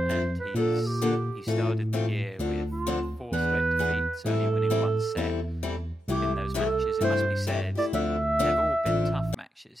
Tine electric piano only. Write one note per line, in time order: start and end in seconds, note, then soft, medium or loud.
0.00 0.36 F2 medium
0.54 1.29 A#2 medium
1.47 2.21 A2 medium
2.39 3.13 D2 medium
3.32 4.06 E2 medium
4.25 4.99 A2 medium
5.16 5.90 E2 medium
6.08 6.82 C2 medium
7.01 7.75 G2 medium
7.93 8.67 D2 medium
8.86 9.35 A1 medium